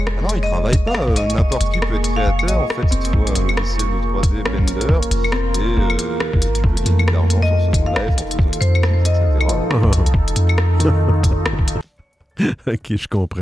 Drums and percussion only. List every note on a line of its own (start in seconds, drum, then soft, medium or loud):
0.07 cross-stick loud
0.29 closed hi-hat medium
0.73 kick loud
0.73 closed hi-hat medium
0.95 cross-stick loud
1.08 kick medium
1.16 closed hi-hat medium
1.30 closed hi-hat soft
1.38 kick loud
1.52 closed hi-hat soft
1.61 closed hi-hat medium
1.74 claves medium
1.82 cross-stick loud
2.04 closed hi-hat medium
2.39 claves medium
2.48 closed hi-hat medium
2.70 cross-stick loud
2.83 kick loud
2.92 closed hi-hat medium
3.05 closed hi-hat soft
3.13 kick loud
3.27 closed hi-hat soft
3.35 closed hi-hat medium
3.49 claves medium
3.57 cross-stick loud
3.79 closed hi-hat medium
4.23 kick loud
4.23 closed hi-hat medium
4.46 cross-stick loud
4.58 kick medium
4.68 closed hi-hat medium
4.81 closed hi-hat soft
4.89 kick loud
5.03 closed hi-hat soft
5.11 closed hi-hat medium
5.24 claves medium
5.32 cross-stick loud
5.54 closed hi-hat medium
5.90 claves medium
5.99 closed hi-hat medium
6.20 cross-stick loud
6.33 kick loud
6.42 closed hi-hat medium
6.55 closed hi-hat soft
6.64 kick loud
6.77 closed hi-hat soft
6.86 closed hi-hat medium
6.99 claves soft
7.08 cross-stick loud
7.30 closed hi-hat medium
7.73 kick loud
7.73 closed hi-hat medium
7.96 cross-stick loud
8.08 kick medium
8.18 closed hi-hat medium
8.31 closed hi-hat soft
8.39 kick loud
8.53 closed hi-hat soft
8.62 closed hi-hat medium
8.75 claves medium
8.83 cross-stick loud
9.05 closed hi-hat medium
9.40 claves medium
9.49 closed hi-hat medium
9.71 cross-stick loud
9.83 kick loud
9.93 closed hi-hat medium
10.06 closed hi-hat soft
10.14 kick loud
10.28 closed hi-hat soft
10.36 closed hi-hat medium
10.49 claves medium
10.58 cross-stick loud
10.80 closed hi-hat medium
11.23 kick medium
11.23 closed hi-hat medium
11.46 cross-stick loud
11.59 kick medium
11.68 closed hi-hat medium